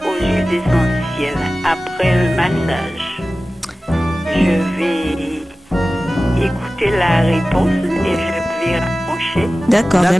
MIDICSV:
0, 0, Header, 1, 4, 480
1, 0, Start_track
1, 0, Key_signature, 1, "minor"
1, 0, Tempo, 458015
1, 690, Time_signature, 4, 2, 24, 8
1, 10519, End_track
2, 0, Start_track
2, 0, Title_t, "Bandoneon"
2, 0, Program_c, 0, 23
2, 8, Note_on_c, 0, 75, 90
2, 12, Note_on_c, 0, 63, 74
2, 435, Note_off_c, 0, 75, 0
2, 437, Note_off_c, 0, 63, 0
2, 476, Note_on_c, 0, 76, 80
2, 479, Note_on_c, 0, 64, 63
2, 577, Note_off_c, 0, 76, 0
2, 580, Note_off_c, 0, 64, 0
2, 712, Note_on_c, 0, 63, 65
2, 719, Note_on_c, 0, 75, 88
2, 1032, Note_off_c, 0, 63, 0
2, 1036, Note_off_c, 0, 75, 0
2, 1062, Note_on_c, 0, 76, 81
2, 1066, Note_on_c, 0, 64, 58
2, 1387, Note_off_c, 0, 76, 0
2, 1389, Note_off_c, 0, 64, 0
2, 1416, Note_on_c, 0, 66, 65
2, 1428, Note_on_c, 0, 78, 79
2, 2091, Note_off_c, 0, 66, 0
2, 2145, Note_on_c, 0, 63, 61
2, 2150, Note_on_c, 0, 75, 82
2, 2160, Note_off_c, 0, 78, 0
2, 2476, Note_off_c, 0, 63, 0
2, 2478, Note_off_c, 0, 75, 0
2, 2513, Note_on_c, 0, 66, 60
2, 2519, Note_on_c, 0, 78, 76
2, 2845, Note_off_c, 0, 66, 0
2, 2848, Note_off_c, 0, 78, 0
2, 2880, Note_on_c, 0, 67, 51
2, 2881, Note_on_c, 0, 79, 74
2, 2985, Note_off_c, 0, 67, 0
2, 2986, Note_off_c, 0, 79, 0
2, 3126, Note_on_c, 0, 76, 72
2, 3127, Note_on_c, 0, 64, 56
2, 3231, Note_off_c, 0, 64, 0
2, 3231, Note_off_c, 0, 76, 0
2, 3358, Note_on_c, 0, 64, 46
2, 3366, Note_on_c, 0, 76, 60
2, 3464, Note_off_c, 0, 64, 0
2, 3470, Note_off_c, 0, 76, 0
2, 4005, Note_on_c, 0, 76, 51
2, 4075, Note_off_c, 0, 76, 0
2, 4098, Note_on_c, 0, 62, 62
2, 4102, Note_on_c, 0, 74, 82
2, 4423, Note_off_c, 0, 62, 0
2, 4426, Note_off_c, 0, 74, 0
2, 4456, Note_on_c, 0, 75, 81
2, 4457, Note_on_c, 0, 63, 62
2, 4782, Note_off_c, 0, 63, 0
2, 4782, Note_off_c, 0, 75, 0
2, 4806, Note_on_c, 0, 76, 81
2, 4810, Note_on_c, 0, 64, 68
2, 4911, Note_off_c, 0, 76, 0
2, 4914, Note_off_c, 0, 64, 0
2, 5038, Note_on_c, 0, 73, 76
2, 5041, Note_on_c, 0, 61, 63
2, 5260, Note_off_c, 0, 61, 0
2, 5270, Note_off_c, 0, 73, 0
2, 5285, Note_on_c, 0, 73, 62
2, 5295, Note_on_c, 0, 61, 48
2, 5390, Note_off_c, 0, 73, 0
2, 5398, Note_off_c, 0, 61, 0
2, 6006, Note_on_c, 0, 70, 86
2, 6010, Note_on_c, 0, 58, 63
2, 6330, Note_off_c, 0, 58, 0
2, 6362, Note_off_c, 0, 70, 0
2, 6363, Note_on_c, 0, 71, 82
2, 6371, Note_on_c, 0, 59, 61
2, 6686, Note_off_c, 0, 71, 0
2, 6690, Note_off_c, 0, 59, 0
2, 6708, Note_on_c, 0, 72, 77
2, 6714, Note_on_c, 0, 60, 56
2, 6813, Note_off_c, 0, 72, 0
2, 6818, Note_off_c, 0, 60, 0
2, 6945, Note_on_c, 0, 71, 78
2, 6954, Note_on_c, 0, 59, 60
2, 7050, Note_off_c, 0, 71, 0
2, 7057, Note_off_c, 0, 59, 0
2, 7189, Note_on_c, 0, 71, 78
2, 7197, Note_on_c, 0, 59, 60
2, 7408, Note_off_c, 0, 59, 0
2, 7427, Note_off_c, 0, 71, 0
2, 7431, Note_on_c, 0, 75, 83
2, 7437, Note_on_c, 0, 63, 67
2, 7534, Note_off_c, 0, 75, 0
2, 7539, Note_off_c, 0, 63, 0
2, 7664, Note_on_c, 0, 76, 90
2, 7671, Note_on_c, 0, 64, 73
2, 7768, Note_off_c, 0, 76, 0
2, 7772, Note_off_c, 0, 64, 0
2, 7798, Note_on_c, 0, 75, 81
2, 7800, Note_on_c, 0, 63, 65
2, 7845, Note_off_c, 0, 75, 0
2, 7847, Note_off_c, 0, 63, 0
2, 7917, Note_on_c, 0, 71, 92
2, 7923, Note_on_c, 0, 59, 68
2, 7963, Note_off_c, 0, 71, 0
2, 7968, Note_off_c, 0, 59, 0
2, 8025, Note_on_c, 0, 75, 81
2, 8030, Note_on_c, 0, 63, 64
2, 8128, Note_off_c, 0, 75, 0
2, 8131, Note_off_c, 0, 63, 0
2, 8270, Note_on_c, 0, 76, 84
2, 8275, Note_on_c, 0, 64, 70
2, 9780, Note_off_c, 0, 76, 0
2, 9782, Note_off_c, 0, 64, 0
2, 10072, Note_on_c, 0, 62, 68
2, 10080, Note_on_c, 0, 50, 53
2, 10123, Note_off_c, 0, 62, 0
2, 10129, Note_off_c, 0, 50, 0
2, 10193, Note_on_c, 0, 64, 72
2, 10201, Note_on_c, 0, 52, 55
2, 10519, Note_off_c, 0, 52, 0
2, 10519, Note_off_c, 0, 64, 0
2, 10519, End_track
3, 0, Start_track
3, 0, Title_t, "Grand piano"
3, 0, Program_c, 1, 0
3, 214, Note_on_c, 1, 54, 77
3, 215, Note_on_c, 1, 49, 67
3, 216, Note_on_c, 1, 64, 75
3, 217, Note_on_c, 1, 58, 59
3, 219, Note_on_c, 1, 42, 81
3, 414, Note_off_c, 1, 49, 0
3, 414, Note_off_c, 1, 54, 0
3, 415, Note_off_c, 1, 58, 0
3, 415, Note_off_c, 1, 64, 0
3, 417, Note_off_c, 1, 42, 0
3, 683, Note_on_c, 1, 51, 66
3, 685, Note_on_c, 1, 47, 77
3, 686, Note_on_c, 1, 54, 62
3, 687, Note_on_c, 1, 59, 62
3, 688, Note_on_c, 1, 35, 80
3, 690, Note_on_c, 1, 66, 75
3, 885, Note_off_c, 1, 51, 0
3, 886, Note_off_c, 1, 47, 0
3, 887, Note_off_c, 1, 54, 0
3, 887, Note_off_c, 1, 59, 0
3, 888, Note_off_c, 1, 35, 0
3, 889, Note_off_c, 1, 66, 0
3, 1407, Note_on_c, 1, 51, 41
3, 1408, Note_on_c, 1, 42, 45
3, 1408, Note_on_c, 1, 54, 36
3, 1409, Note_on_c, 1, 59, 39
3, 1410, Note_on_c, 1, 30, 46
3, 1411, Note_on_c, 1, 66, 44
3, 1607, Note_off_c, 1, 42, 0
3, 1607, Note_off_c, 1, 51, 0
3, 1607, Note_off_c, 1, 54, 0
3, 1608, Note_off_c, 1, 30, 0
3, 1608, Note_off_c, 1, 59, 0
3, 1609, Note_off_c, 1, 66, 0
3, 2122, Note_on_c, 1, 35, 76
3, 2124, Note_on_c, 1, 51, 63
3, 2126, Note_on_c, 1, 54, 60
3, 2126, Note_on_c, 1, 66, 73
3, 2127, Note_on_c, 1, 47, 77
3, 2127, Note_on_c, 1, 59, 62
3, 2328, Note_off_c, 1, 35, 0
3, 2329, Note_off_c, 1, 51, 0
3, 2330, Note_off_c, 1, 47, 0
3, 2330, Note_off_c, 1, 54, 0
3, 2330, Note_off_c, 1, 66, 0
3, 2331, Note_off_c, 1, 59, 0
3, 2421, Note_on_c, 1, 37, 44
3, 2487, Note_off_c, 1, 37, 0
3, 2492, Note_on_c, 1, 38, 53
3, 2545, Note_on_c, 1, 39, 61
3, 2553, Note_off_c, 1, 38, 0
3, 2592, Note_on_c, 1, 52, 80
3, 2597, Note_on_c, 1, 40, 75
3, 2597, Note_on_c, 1, 59, 57
3, 2598, Note_on_c, 1, 55, 56
3, 2600, Note_on_c, 1, 67, 66
3, 2610, Note_off_c, 1, 39, 0
3, 2811, Note_off_c, 1, 40, 0
3, 2811, Note_off_c, 1, 55, 0
3, 2811, Note_off_c, 1, 59, 0
3, 2812, Note_off_c, 1, 52, 0
3, 2812, Note_off_c, 1, 67, 0
3, 3333, Note_on_c, 1, 52, 38
3, 3335, Note_on_c, 1, 55, 37
3, 3335, Note_on_c, 1, 59, 38
3, 3338, Note_on_c, 1, 35, 46
3, 3339, Note_on_c, 1, 47, 48
3, 3342, Note_on_c, 1, 67, 43
3, 3543, Note_off_c, 1, 52, 0
3, 3543, Note_off_c, 1, 55, 0
3, 3543, Note_off_c, 1, 59, 0
3, 3545, Note_off_c, 1, 35, 0
3, 3545, Note_off_c, 1, 47, 0
3, 3547, Note_off_c, 1, 67, 0
3, 4064, Note_on_c, 1, 52, 75
3, 4065, Note_on_c, 1, 40, 80
3, 4068, Note_on_c, 1, 59, 62
3, 4069, Note_on_c, 1, 55, 62
3, 4072, Note_on_c, 1, 67, 77
3, 4272, Note_off_c, 1, 40, 0
3, 4273, Note_off_c, 1, 52, 0
3, 4273, Note_off_c, 1, 59, 0
3, 4274, Note_off_c, 1, 55, 0
3, 4275, Note_off_c, 1, 67, 0
3, 4547, Note_on_c, 1, 58, 57
3, 4548, Note_on_c, 1, 42, 79
3, 4548, Note_on_c, 1, 52, 66
3, 4549, Note_on_c, 1, 61, 58
3, 4550, Note_on_c, 1, 54, 80
3, 4555, Note_on_c, 1, 66, 73
3, 4753, Note_off_c, 1, 42, 0
3, 4753, Note_off_c, 1, 52, 0
3, 4753, Note_off_c, 1, 58, 0
3, 4754, Note_off_c, 1, 54, 0
3, 4754, Note_off_c, 1, 61, 0
3, 4757, Note_off_c, 1, 66, 0
3, 5267, Note_on_c, 1, 58, 40
3, 5270, Note_on_c, 1, 52, 43
3, 5272, Note_on_c, 1, 61, 37
3, 5273, Note_on_c, 1, 37, 49
3, 5273, Note_on_c, 1, 49, 51
3, 5274, Note_on_c, 1, 66, 47
3, 5470, Note_off_c, 1, 58, 0
3, 5472, Note_off_c, 1, 52, 0
3, 5473, Note_off_c, 1, 37, 0
3, 5473, Note_off_c, 1, 49, 0
3, 5473, Note_off_c, 1, 61, 0
3, 5474, Note_off_c, 1, 66, 0
3, 5984, Note_on_c, 1, 42, 83
3, 5984, Note_on_c, 1, 52, 67
3, 5986, Note_on_c, 1, 54, 83
3, 5986, Note_on_c, 1, 58, 62
3, 5986, Note_on_c, 1, 61, 62
3, 5993, Note_on_c, 1, 66, 75
3, 6184, Note_off_c, 1, 42, 0
3, 6184, Note_off_c, 1, 52, 0
3, 6185, Note_off_c, 1, 54, 0
3, 6185, Note_off_c, 1, 58, 0
3, 6185, Note_off_c, 1, 61, 0
3, 6189, Note_off_c, 1, 66, 0
3, 6287, Note_on_c, 1, 32, 54
3, 6344, Note_off_c, 1, 32, 0
3, 6349, Note_on_c, 1, 33, 61
3, 6404, Note_on_c, 1, 34, 67
3, 6405, Note_off_c, 1, 33, 0
3, 6459, Note_on_c, 1, 52, 65
3, 6462, Note_off_c, 1, 34, 0
3, 6465, Note_on_c, 1, 47, 86
3, 6465, Note_on_c, 1, 67, 79
3, 6466, Note_on_c, 1, 35, 84
3, 6467, Note_on_c, 1, 55, 64
3, 6468, Note_on_c, 1, 59, 65
3, 6660, Note_off_c, 1, 52, 0
3, 6663, Note_off_c, 1, 47, 0
3, 6664, Note_off_c, 1, 35, 0
3, 6664, Note_off_c, 1, 55, 0
3, 6664, Note_off_c, 1, 67, 0
3, 6665, Note_off_c, 1, 59, 0
3, 7179, Note_on_c, 1, 52, 43
3, 7179, Note_on_c, 1, 55, 37
3, 7180, Note_on_c, 1, 35, 52
3, 7180, Note_on_c, 1, 59, 41
3, 7182, Note_on_c, 1, 67, 46
3, 7183, Note_on_c, 1, 47, 52
3, 7377, Note_off_c, 1, 52, 0
3, 7377, Note_off_c, 1, 55, 0
3, 7378, Note_off_c, 1, 35, 0
3, 7378, Note_off_c, 1, 59, 0
3, 7379, Note_off_c, 1, 47, 0
3, 7379, Note_off_c, 1, 67, 0
3, 7416, Note_on_c, 1, 51, 67
3, 7416, Note_on_c, 1, 59, 61
3, 7417, Note_on_c, 1, 47, 75
3, 7418, Note_on_c, 1, 54, 58
3, 7420, Note_on_c, 1, 35, 80
3, 7422, Note_on_c, 1, 66, 70
3, 7615, Note_off_c, 1, 47, 0
3, 7615, Note_off_c, 1, 51, 0
3, 7615, Note_off_c, 1, 59, 0
3, 7616, Note_off_c, 1, 54, 0
3, 7617, Note_off_c, 1, 35, 0
3, 7618, Note_off_c, 1, 66, 0
3, 7878, Note_on_c, 1, 51, 68
3, 7882, Note_on_c, 1, 30, 82
3, 7883, Note_on_c, 1, 42, 78
3, 7883, Note_on_c, 1, 66, 76
3, 7886, Note_on_c, 1, 54, 65
3, 7886, Note_on_c, 1, 59, 60
3, 8082, Note_off_c, 1, 51, 0
3, 8084, Note_off_c, 1, 30, 0
3, 8084, Note_off_c, 1, 42, 0
3, 8085, Note_off_c, 1, 66, 0
3, 8086, Note_off_c, 1, 54, 0
3, 8086, Note_off_c, 1, 59, 0
3, 8358, Note_on_c, 1, 52, 72
3, 8359, Note_on_c, 1, 55, 62
3, 8363, Note_on_c, 1, 40, 72
3, 8364, Note_on_c, 1, 59, 61
3, 8366, Note_on_c, 1, 67, 73
3, 8562, Note_off_c, 1, 55, 0
3, 8564, Note_off_c, 1, 40, 0
3, 8564, Note_off_c, 1, 52, 0
3, 8564, Note_off_c, 1, 59, 0
3, 8565, Note_off_c, 1, 67, 0
3, 9071, Note_on_c, 1, 47, 49
3, 9072, Note_on_c, 1, 52, 42
3, 9073, Note_on_c, 1, 55, 38
3, 9074, Note_on_c, 1, 67, 42
3, 9075, Note_on_c, 1, 35, 51
3, 9077, Note_on_c, 1, 59, 36
3, 9277, Note_off_c, 1, 47, 0
3, 9277, Note_off_c, 1, 52, 0
3, 9278, Note_off_c, 1, 55, 0
3, 9278, Note_off_c, 1, 67, 0
3, 9279, Note_off_c, 1, 35, 0
3, 9280, Note_off_c, 1, 59, 0
3, 9800, Note_on_c, 1, 52, 74
3, 9801, Note_on_c, 1, 55, 59
3, 9802, Note_on_c, 1, 40, 79
3, 9805, Note_on_c, 1, 59, 58
3, 9807, Note_on_c, 1, 67, 68
3, 10012, Note_off_c, 1, 40, 0
3, 10012, Note_off_c, 1, 55, 0
3, 10013, Note_off_c, 1, 52, 0
3, 10014, Note_off_c, 1, 59, 0
3, 10015, Note_off_c, 1, 67, 0
3, 10279, Note_on_c, 1, 50, 54
3, 10290, Note_on_c, 1, 55, 55
3, 10292, Note_on_c, 1, 31, 66
3, 10297, Note_on_c, 1, 43, 66
3, 10302, Note_on_c, 1, 71, 49
3, 10320, Note_on_c, 1, 67, 63
3, 10519, Note_off_c, 1, 31, 0
3, 10519, Note_off_c, 1, 43, 0
3, 10519, Note_off_c, 1, 50, 0
3, 10519, Note_off_c, 1, 55, 0
3, 10519, Note_off_c, 1, 67, 0
3, 10519, Note_off_c, 1, 71, 0
3, 10519, End_track
4, 0, Start_track
4, 0, Title_t, "Double bass"
4, 0, Program_c, 2, 43
4, 207, Note_on_c, 2, 30, 86
4, 411, Note_off_c, 2, 30, 0
4, 683, Note_on_c, 2, 35, 88
4, 885, Note_off_c, 2, 35, 0
4, 1405, Note_on_c, 2, 30, 52
4, 1606, Note_off_c, 2, 30, 0
4, 2127, Note_on_c, 2, 35, 88
4, 2330, Note_off_c, 2, 35, 0
4, 2363, Note_on_c, 2, 38, 49
4, 2600, Note_off_c, 2, 38, 0
4, 2606, Note_on_c, 2, 40, 82
4, 2815, Note_off_c, 2, 40, 0
4, 3348, Note_on_c, 2, 35, 48
4, 3550, Note_off_c, 2, 35, 0
4, 4069, Note_on_c, 2, 40, 81
4, 4274, Note_off_c, 2, 40, 0
4, 4550, Note_on_c, 2, 30, 85
4, 4754, Note_off_c, 2, 30, 0
4, 5278, Note_on_c, 2, 37, 55
4, 5476, Note_off_c, 2, 37, 0
4, 5991, Note_on_c, 2, 30, 96
4, 6187, Note_off_c, 2, 30, 0
4, 6221, Note_on_c, 2, 33, 56
4, 6451, Note_off_c, 2, 33, 0
4, 6458, Note_on_c, 2, 35, 92
4, 6660, Note_off_c, 2, 35, 0
4, 7172, Note_on_c, 2, 35, 52
4, 7374, Note_off_c, 2, 35, 0
4, 7402, Note_on_c, 2, 35, 88
4, 7608, Note_off_c, 2, 35, 0
4, 7877, Note_on_c, 2, 30, 93
4, 8081, Note_off_c, 2, 30, 0
4, 8352, Note_on_c, 2, 40, 87
4, 8558, Note_off_c, 2, 40, 0
4, 9073, Note_on_c, 2, 35, 55
4, 9278, Note_off_c, 2, 35, 0
4, 9801, Note_on_c, 2, 40, 83
4, 10012, Note_off_c, 2, 40, 0
4, 10295, Note_on_c, 2, 31, 77
4, 10519, Note_off_c, 2, 31, 0
4, 10519, End_track
0, 0, End_of_file